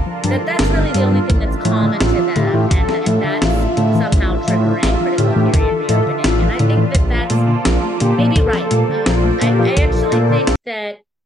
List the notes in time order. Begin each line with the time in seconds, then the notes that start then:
Already playing: G3 D4 F4 A4 A#4
0.06 F3
0.24 G2 F3, closed hi-hat
0.42 F4
0.59 G1 D3, snare, closed hi-hat
0.77 D3
0.94 G2 G3, closed hi-hat
1.12 G3
1.30 A1 D3 E5, kick, closed hi-hat
1.47 E3
1.65 A2 F3, closed hi-hat
1.83 D3
2.00 A1 E3 F4, snare, closed hi-hat
2.18 F3
2.36 A2 D3 G4, closed hi-hat
2.53 A2 E3
2.71 A1 D3 A4, kick, closed hi-hat
2.89 E3, snare
3.06 A2 F3 A4, closed hi-hat
3.24 D3
3.42 A1 E3 F4, snare, closed hi-hat
3.59 F3
3.77 A2 D3, closed hi-hat
3.95 E3
4.12 A1 D3, kick, closed hi-hat
4.30 E3
4.48 A2 F3, closed hi-hat
4.65 D3
4.83 A1 E3 F4, snare, closed hi-hat
5.01 F3
5.18 A2 D3 G4, closed hi-hat
5.36 A2 E3
5.54 A1 D3 A4, kick, closed hi-hat
5.71 E3
5.89 A2 F3 A4, closed hi-hat
6.06 D3
6.24 A1 E3 F4, snare, closed hi-hat
6.42 F3
6.59 A2 D3, closed hi-hat
6.77 E3
6.95 A#1 D3 A#3 A4 C5 D5, kick, closed hi-hat
7.13 F3
7.30 A#2 A3, closed hi-hat
7.48 D3
7.65 A#1 F3 F4, snare, closed hi-hat
7.83 A3
8.00 A#2 D3 G4, closed hi-hat
8.18 A#2 F3
8.36 A#1 D3 A4, kick, closed hi-hat
8.53 F3, snare
8.71 A#2 A3, closed hi-hat
8.89 D3
9.06 A#1 F3 F4, snare, closed hi-hat
9.24 A3
9.42 A#2 D3 G4, closed hi-hat
9.59 F3
9.77 A#1 D3 A4, kick, closed hi-hat
9.95 F3
10.12 A#2 A3, closed hi-hat
10.30 D3
10.47 A#1 F3, snare, closed hi-hat